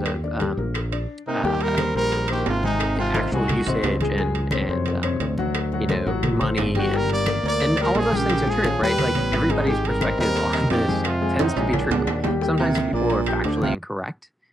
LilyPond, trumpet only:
\new Staff \with { instrumentName = "Trumpet" } { \time 4/4 \key ees \major \tempo 4 = 175 r2. r8 ees'8 | g'8 bes'4 bes'4 g'8 f'8 ees'8~ | ees'8 f'4 ges'2 r8 | r1 |
r2. r8 fis'8 | bes'8 d''4 d''4 bes'8 aes'8 g'8~ | g'8 aes'4 ces''2 ees'8 | g'8 bes'4 bes'4. g'4 |
f'4 ees'4 d'4. r8 | r1 | }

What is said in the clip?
of um, uh, actual usage and and um, you know money and and all those things are true, right? Like everybody's perspective on this tends to be true. Sometimes people are factually incorrect,